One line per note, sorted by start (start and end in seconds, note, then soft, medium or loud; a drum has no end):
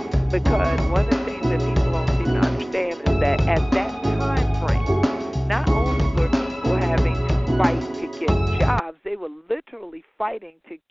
0.00 0.47 F#2 medium
0.00 0.43 A3 medium
0.00 0.47 A3 medium
0.00 0.47 C#4 medium
0.00 0.46 E4 medium
0.00 0.47 G4 medium
0.00 0.47 G#4 medium
0.00 0.43 F#5 medium
0.00 0.43 G#5 medium
0.11 0.41 C2 medium
0.11 kick medium
0.11 closed hi-hat medium
0.30 closed hi-hat medium
0.44 1.02 C#2 loud
0.44 1.38 C#3 medium
0.44 1.38 B3 medium
0.44 1.39 D#4 medium
0.44 1.39 E4 medium
0.44 3.04 G#4 medium
0.44 1.39 G#4 medium
0.44 3.04 C#5 medium
0.44 3.04 B5 medium
0.44 0.92 C#6 loud
0.44 kick loud
0.44 closed hi-hat medium
0.64 snare soft
0.64 closed hi-hat medium
0.78 kick loud
0.78 closed hi-hat medium
0.95 1.72 E6 medium
0.95 kick loud
0.95 closed hi-hat soft
1.11 snare loud
1.11 clap medium
1.28 closed hi-hat medium
1.41 2.23 B1 medium
1.41 2.21 C#3 medium
1.41 2.21 B3 medium
1.41 2.21 D#4 medium
1.41 2.22 E4 medium
1.41 2.22 F#4 medium
1.41 closed hi-hat medium
1.59 closed hi-hat medium
1.74 2.22 E6 medium
1.74 kick loud
1.74 closed hi-hat medium
1.93 closed hi-hat soft
2.07 kick medium
2.07 closed hi-hat medium
2.25 2.55 B1 medium
2.25 3.02 C#3 medium
2.25 3.02 B3 medium
2.25 3.03 D#4 medium
2.25 3.03 E4 medium
2.25 3.03 F#4 medium
2.25 2.39 F#6 medium
2.25 closed hi-hat medium
2.42 snare loud
2.42 clap medium
2.59 closed hi-hat medium
2.72 closed hi-hat medium
2.91 closed hi-hat medium
3.04 3.35 F#1 loud
3.04 3.99 F#2 medium
3.04 3.99 A3 medium
3.04 5.65 A3 medium
3.04 3.99 C#4 medium
3.04 4.00 E4 medium
3.04 4.00 G#4 medium
3.04 5.65 F#5 medium
3.04 5.65 G#5 medium
3.04 3.54 E6 loud
3.04 kick loud
3.04 closed hi-hat medium
3.25 closed hi-hat medium
3.39 3.54 G#1 medium
3.39 kick loud
3.39 closed hi-hat medium
3.56 4.65 D#6 medium
3.56 kick medium
3.56 closed hi-hat medium
3.72 snare loud
3.72 clap medium
3.89 closed hi-hat medium
4.02 4.83 G#1 medium
4.02 4.82 F#2 medium
4.02 4.82 A3 medium
4.02 4.82 C#4 medium
4.02 4.83 E4 medium
4.02 4.83 G#4 medium
4.02 closed hi-hat medium
4.20 closed hi-hat medium
4.37 kick loud
4.37 closed hi-hat medium
4.54 closed hi-hat soft
4.67 5.17 C#6 medium
4.67 kick medium
4.67 closed hi-hat medium
4.86 5.00 F#1 medium
4.86 5.63 F#2 medium
4.86 5.63 A3 medium
4.86 5.64 C#4 medium
4.86 5.64 E4 medium
4.86 4.94 G4 medium
4.86 closed hi-hat medium
4.95 5.67 G#4 medium
5.03 snare loud
5.03 clap loud
5.20 closed hi-hat medium
5.33 5.63 C2 medium
5.33 closed hi-hat medium
5.52 closed hi-hat medium
5.66 6.23 C#2 loud
5.66 6.60 C#3 medium
5.66 6.60 B3 medium
5.66 6.61 D#4 medium
5.66 6.61 E4 medium
5.66 8.25 G#4 medium
5.66 6.61 G#4 medium
5.66 8.25 C#5 medium
5.66 8.25 B5 medium
5.66 6.14 C#6 loud
5.66 kick loud
5.66 closed hi-hat medium
5.86 snare soft
5.86 closed hi-hat medium
6.00 kick loud
6.00 closed hi-hat medium
6.17 6.93 E6 medium
6.17 kick medium
6.17 closed hi-hat soft
6.33 snare loud
6.33 clap medium
6.50 closed hi-hat medium
6.63 7.44 B1 medium
6.63 7.43 C#3 medium
6.63 7.43 B3 medium
6.63 7.43 D#4 medium
6.63 7.44 E4 medium
6.63 7.44 F#4 medium
6.63 closed hi-hat medium
6.81 closed hi-hat medium
6.98 7.46 E6 medium
6.98 kick loud
6.98 closed hi-hat medium
7.15 closed hi-hat soft
7.29 kick medium
7.29 closed hi-hat medium
7.47 7.76 B1 loud
7.47 8.24 C#3 medium
7.47 8.24 B3 medium
7.47 8.24 D#4 medium
7.47 8.25 E4 medium
7.47 8.25 F#4 medium
7.47 7.62 F#6 medium
7.47 closed hi-hat soft
7.64 snare loud
7.64 clap medium
7.81 closed hi-hat medium
7.94 closed hi-hat medium
8.13 closed hi-hat medium
8.27 8.56 F#1 loud
8.27 8.79 F#2 medium
8.27 8.79 A3 medium
8.27 8.79 C#4 medium
8.27 8.79 E4 medium
8.27 8.79 G#4 medium
8.27 8.79 F#5 medium
8.27 8.79 G#5 medium
8.27 8.76 E6 loud
8.27 kick loud
8.27 closed hi-hat medium
8.47 closed hi-hat medium
8.60 8.76 G#1 medium
8.60 kick loud
8.60 closed hi-hat medium